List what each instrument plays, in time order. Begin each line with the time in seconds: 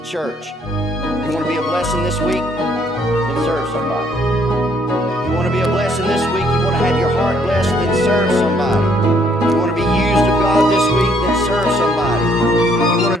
Already playing: harp D#3 A#3 F#4 A#4, violin section F#4 D#5
0.23 viola section A#3 F#4, violin section D#5
0.45 violin section F#5
0.63 double bass section G#1, harp G#2, cello section D#4, clarinet B4, cor anglais D#5, violin section G#5, flute section D#6
0.82 harp B3
1.02 french horn section D#3 B3, viola section D#3 D#4, cello section C#4, harp G#4, violin section B4 D#5
1.23 harp B4, violin section A#5
1.43 viola section D#3 D#4, french horn section D#3 B3, harp G#4, violin section B4 D#5 B5
1.63 harp D#4, violin section C#6
1.81 double bass section G#1, harp G#2, cello section B3, violin section B5
1.99 harp B3
2.19 french horn section D#3 B3, viola section D#3 D#4, cello section D#4, harp G#4, violin section B4 D#5 A#5
2.38 harp B4
2.58 viola section D#3 D#4, french horn section D#3 B3, harp G#4, violin section B4 D#5 G#5, cello section B4
2.77 harp D#4, violin section F#5
2.96 double bass section A#1, harp A#2, cello section A#4, clarinet A#4, cor anglais C#5, violin section G5, flute section D#6
3.15 harp A#3, violin section A#5
3.35 viola section D#3 D#4, french horn section D#3 C#4, cello section G4, violin section A#4 C#5 G#5, harp C#5
3.55 harp A#4, violin section G5
3.73 french horn section D#3 C#4, viola section D#3 D#4, violin section A#4 C#5 D#5, harp C#5
3.94 harp D#4
4.12 double bass section B1, harp B2, cello section G#4, clarinet G#4, cor anglais B4
4.30 harp G#3
4.49 french horn section G#3 B3, viola section G#3 D#4, cello section D#4, violin section G#4 B4, harp B4
4.70 harp G#4
4.88 french horn section G#3 B3, viola section G#3 D#4, cello section F#4, violin section G#4 B4 C#5
5.08 harp D#4, violin section D#5
5.26 double bass section E1, harp E2, cello section E4, clarinet G#4, cor anglais B4, violin section E5, flute section E6
5.45 harp G#3
5.65 viola section G#3 G#4, french horn section G#3 B3, violin section G#4 B4, harp B4
5.84 harp G#4, violin section F#5
6.04 viola section G#3 G#4, french horn section G#3 B3, cello section E4, violin section G#4 B4 G#5, harp B4
6.23 violin section A#5
6.40 double bass section E1, harp E2, cello section G#4, violin section G#5
6.58 harp G#3
6.77 french horn section G#3 B3, viola section G#3 G#4, violin section G#4 B4 F#5, cello section A#4, harp B4
6.97 harp G#4
7.16 french horn section G#3 B3, viola section G#3 G#4, cello section G#4, violin section G#4 B4 E5
7.34 harp G#4, violin section C#5
7.52 double bass section F#1, harp F#2, clarinet A4, cor anglais B4, violin section D#5, flute section F#6
7.70 harp A3, violin section F#5
7.88 french horn section A3 B3, viola section B3 F#4, violin section A4 B4 E5, cello section B4
8.08 harp A4, violin section D#5
8.27 french horn section A3 B3, viola section B3 F#4, violin section A4 B4 C#5, cello section A4
8.48 harp F#4
8.65 double bass section G#1, harp G#2, cello section G#4, clarinet G#4, flute section E6
8.84 harp G#3
9.02 french horn section G#3 E4, viola section B3 E4, cello section E4, violin section G#4 B4, harp B4
9.22 harp G#4
9.40 french horn section G#3 E4, viola section B3 E4, violin section G#4 B4, harp B4
9.60 harp E4
9.77 double bass section B1, harp B2, cello section D#4, clarinet G#4, cor anglais B4, violin section G#5, flute section D#6
9.95 harp G#3
10.14 french horn section G#3 D#4, viola section B3 D#4, violin section G#4 D#5, harp D#5
10.34 harp G#4, violin section A#5
10.53 french horn section G#3 D#4, viola section B3 D#4, violin section G#4 D#5 B5, harp D#5
10.71 harp D#4, violin section D#6
10.89 double bass section B1, harp B2, cello section G#4, violin section C#6
11.07 harp G#3
11.25 french horn section G#3 D#4, viola section B3 D#4, violin section G#4 D#5 B5, harp D#5
11.46 harp G#4
11.64 french horn section G#3 D#4, viola section B3 D#4, violin section G#4 D#5 A#5, harp D#5
11.84 harp D#4, violin section G#5
12.02 double bass section A#1, harp A#2, clarinet F4, cor anglais A#4, violin section A#5, flute section D6
12.21 harp F3
12.40 french horn section F3 D4, viola section A#3 D4, violin section F4 A#4, harp A#4, cello section A#4
12.59 harp F4, violin section D6
12.78 french horn section F3 D4, viola section A#3 D4, cello section F4, violin section F4 A#4 D#6, harp A#4
12.97 harp D4, violin section F6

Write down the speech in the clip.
church. You want to be a blessing this week? Then serve somebody. You want to be a blessing this week? You want to have your heart blessed? Then serve somebody. You want to be used of God this week? Then serve somebody. You want to